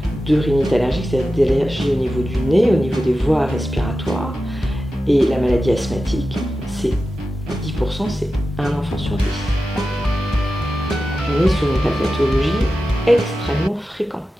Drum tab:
CC |----------------|----------------|----------------|----------------|
HH |o---o---o---o---|o---o---o---o---|o---o---o---o---|o---o---o-------|
SD |----o-------o---|----o-------o---|----o-------o---|----o-------o---|
T2 |----------------|----------------|----------------|--------------o-|
FT |----------------|----------------|----------------|---------------o|
BD |o-----o---o-----|o-----o---o-----|o-----o---o-----|o-----o---o-----|

CC |x-x-x-x-x-x-x-x-|x-x-x-x-x-x-x-x-|
HH |----------------|----------------|
SD |----oo------o---|----oo------o---|
T2 |----------------|----------------|
FT |----------------|----------------|
BD |o-o---o-o-------|o-o---o-o-o-----|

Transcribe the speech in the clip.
de rhinite allergique, c'est-à-dire d'allergie au niveau du nez, au niveau des voies respiratoires. Et la maladie asthmatique, c'est 10%, c'est un enfant sur 10. Donc on est sur une pathologie extrêmement fréquente.